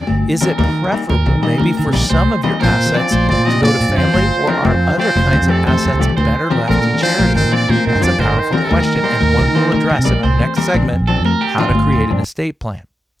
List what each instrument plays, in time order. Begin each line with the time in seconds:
0.07 fingered electric bass G1, high conga, low conga, low agogo
0.15 low conga
0.25 low conga
0.41 clean electric guitar F3 C4 D4 A#4, low conga, low agogo
0.58 fingered electric bass D#2, clean electric guitar G3 A#3 D#4 A#4, high conga, low agogo
0.68 fingered electric bass D#3, low conga
0.84 low conga
0.92 clean electric guitar G3 A#3 D#4, low agogo
1.09 fingered electric bass D#2, clean electric guitar A#4, high conga, low conga
1.26 fingered electric bass C2, low conga, low agogo
1.35 fingered electric bass D#3
1.43 clean electric guitar G3 A#3 D#4 D#5, low agogo
1.52 low conga
1.58 fingered electric bass D#3, clean electric guitar A#4, high conga, low conga
1.68 low conga
1.77 fingered electric bass D#3, low agogo
1.86 fingered electric bass C3, low conga
1.93 fingered electric bass A#1, clean electric guitar G3 A#3 D#4 D5
2.02 low conga
2.10 fingered electric bass C2, clean electric guitar C5, high conga, low conga, low agogo
2.36 low conga
2.43 clean electric guitar G3 A#3 D#4 D#5, low conga, low agogo
2.60 fingered electric bass A#1, clean electric guitar F3 C4 D4 A#4, muted trumpet C5, high conga, low agogo
2.65 bassoon F3
2.71 fingered electric bass A#2
2.86 low conga
2.94 clean electric guitar F3 C4 D4 D5, bassoon F3, muted trumpet D5, low agogo
3.11 fingered electric bass A#1, clean electric guitar C5, high conga, low conga
3.29 fingered electric bass G1, bassoon F3, muted trumpet D5, low conga, low agogo
3.37 fingered electric bass A#2
3.45 clean electric guitar F3 C4 D5, muted trumpet D#5, low agogo
3.49 bassoon G3, clean electric guitar D4
3.62 fingered electric bass A#2, bassoon F3, muted trumpet D5, muted clean electric guitar stroke, high conga, low conga
3.79 fingered electric bass A#2, low agogo
3.89 fingered electric bass G2
3.96 fingered electric bass F2, bassoon F3, clean electric guitar C4 D5, muted trumpet C5, low conga
4.05 low conga
4.13 fingered electric bass G1, clean electric guitar C5, high conga, low conga, low agogo
4.22 low conga
4.31 low conga
4.47 bassoon D3, clean electric guitar F3 C4 D4 A#4, muted trumpet A#4, low conga, low agogo
4.62 fingered electric bass F1, clean electric guitar F3 A3 C4 G4, muted trumpet C5, muted clean electric guitar stroke, high conga, low agogo
4.69 bassoon F3
4.74 fingered electric bass F2
4.91 low conga
4.97 clean electric guitar F3 A3 C4 G4 D5, muted trumpet C5, low agogo
5.02 bassoon F3
5.16 fingered electric bass F1, clean electric guitar C5, high conga, low conga
5.32 fingered electric bass D2, low conga, low agogo
5.42 fingered electric bass F2
5.48 bassoon C3, clean electric guitar F3 A3 C4 G4 D5, muted trumpet A4, low agogo
5.66 fingered electric bass F2, bassoon C3, muted trumpet A4, clean electric guitar C5, high conga, low conga
5.83 fingered electric bass F2, low agogo
5.94 fingered electric bass D2
5.99 fingered electric bass C2, clean electric guitar F3 A3 C4 G4 D5, low conga
6.09 low conga
6.17 fingered electric bass D2, clean electric guitar C5, high conga, low conga, low agogo
6.27 low conga
6.34 low conga
6.50 clean electric guitar F3 C4 G4 A#4, muted clean electric guitar stroke, low conga, low agogo
6.67 fingered electric bass A#1, bassoon D3, clean electric guitar F3 C4 D4 A#4, muted trumpet A#4, high conga, low agogo
6.77 fingered electric bass A#2
6.93 low conga
7.01 clean electric guitar F3 D4 D5, bassoon F3, muted trumpet C5, low agogo
7.18 fingered electric bass A#1, clean electric guitar A#4, high conga, low conga
7.35 fingered electric bass G1, bassoon D#3, muted trumpet C5, low conga, low agogo
7.45 fingered electric bass A#2
7.51 clean electric guitar F3 C4 D4 D5, bassoon F3, muted trumpet D5, low agogo
7.69 fingered electric bass A#2, bassoon F3, clean electric guitar A#4, muted trumpet C5, high conga, low conga
7.85 fingered electric bass A#2, bassoon D#3, muted trumpet C5, low agogo
7.95 fingered electric bass G2
8.01 fingered electric bass F2, clean electric guitar F3 C4 D4 D5, bassoon F3, muted trumpet D5, low conga
8.12 low conga
8.19 fingered electric bass G1, bassoon D3, muted trumpet A#4, clean electric guitar C5, high conga, low conga, low agogo
8.27 low conga
8.36 bassoon D#3, muted trumpet C5, low conga
8.53 bassoon D3, clean electric guitar F3 C4 D4 A#4, muted trumpet A#4, low conga, low agogo
8.62 bassoon C3, muted trumpet A4
8.69 fingered electric bass D#2, bassoon D#3, clean electric guitar G3 A#3 D#4 A#4, muted trumpet A#4, high conga, low conga, low agogo
8.80 fingered electric bass D#3, low conga
8.96 low conga
9.03 clean electric guitar G3 A#3 D#4 C5, low conga, low agogo
9.20 fingered electric bass D#2, clean electric guitar A#4, high conga, low conga
9.38 fingered electric bass C2, low conga, low agogo
9.48 fingered electric bass D#3
9.55 clean electric guitar A#3 D#4 C5, muted clean electric guitar stroke, low agogo
9.72 fingered electric bass D#3, clean electric guitar A#4, high conga, low conga
9.80 low conga
9.89 fingered electric bass D#3, high conga, low agogo
9.99 fingered electric bass C3
10.05 fingered electric bass A#1, clean electric guitar G3 A#3 D#4 D5, high conga
10.23 fingered electric bass C2, clean electric guitar C5, high conga, low agogo
10.40 low conga
10.56 clean electric guitar G3 A#3 A#4, muted clean electric guitar stroke, low conga, low agogo
10.74 fingered electric bass A#1, clean electric guitar C4 D4, muted clean electric guitar stroke, high conga, low conga, low agogo
10.83 low conga
10.92 fingered electric bass F2, low conga
11.00 fingered electric bass A#1, low conga
11.07 clean electric guitar F3 C4 D4 A4, low conga, low agogo
11.17 fingered electric bass F2, low conga
11.25 clean electric guitar A#4, high conga
11.41 clean electric guitar G4, low conga, low agogo
11.58 clean electric guitar F3 C4 D4 F4, low conga, low agogo
11.69 fingered electric bass G1
11.75 high conga
11.92 fingered electric bass D2, low agogo
12.00 low conga
12.10 fingered electric bass G2, clean electric guitar F3 C4 D4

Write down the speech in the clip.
Is it preferable, maybe for some of your assets, to go to family, or are other kinds of assets better left to charity? That's a powerful question, and one we'll address in our next segment how to create an estate plan.